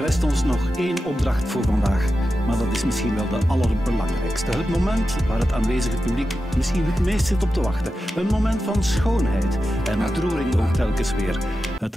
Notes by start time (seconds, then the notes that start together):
Already playing: C4 A4
0.08 A1 G3 E4, kick, closed hi-hat
0.30 closed hi-hat
0.53 closed hi-hat
0.75 closed hi-hat
0.97 finger snap, closed hi-hat
1.19 A1, kick, closed hi-hat
1.41 closed hi-hat
1.63 A1, kick, closed hi-hat
1.86 A1, kick, closed hi-hat
2.08 closed hi-hat
2.31 closed hi-hat
2.52 open hi-hat
2.75 finger snap, closed hi-hat
2.97 closed hi-hat
3.19 closed hi-hat
3.41 E2, kick, closed hi-hat
3.64 F1 F3 C4, kick, closed hi-hat
3.86 closed hi-hat
4.08 closed hi-hat
4.30 closed hi-hat
4.53 finger snap, closed hi-hat
4.75 F1, kick, closed hi-hat
4.97 closed hi-hat
5.19 F1, kick, closed hi-hat
5.41 F1 D4, kick, closed hi-hat
5.64 closed hi-hat
5.86 closed hi-hat
5.92 closed hi-hat
5.97 closed hi-hat
6.03 closed hi-hat
6.08 closed hi-hat
6.30 finger snap, closed hi-hat
6.52 F1, kick, closed hi-hat
6.75 closed hi-hat
6.97 F1, kick, closed hi-hat
7.04 closed hi-hat
7.12 closed hi-hat
7.19 A1 G3 E4 A4, kick, closed hi-hat
7.42 closed hi-hat
7.64 closed hi-hat
7.86 closed hi-hat
8.08 finger snap, closed hi-hat
8.30 A1, kick, closed hi-hat
8.52 closed hi-hat
8.75 A1, kick, closed hi-hat
8.97 A1 G4, kick, closed hi-hat
9.19 closed hi-hat
9.42 closed hi-hat
9.64 open hi-hat
9.86 finger snap, closed hi-hat
10.08 closed hi-hat
10.30 closed hi-hat
10.52 E2, kick, closed hi-hat
10.75 F1 F3 A4, kick, closed hi-hat
10.97 closed hi-hat
11.19 closed hi-hat
11.41 closed hi-hat
11.64 finger snap, closed hi-hat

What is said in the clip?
rest ons nog één opdracht voor vandaag, maar dat is misschien wel de allerbelangrijkste. Het moment waar het aanwezige publiek misschien het meest zit op te wachten. Een moment van schoonheid en ontroering ook telkens weer. Het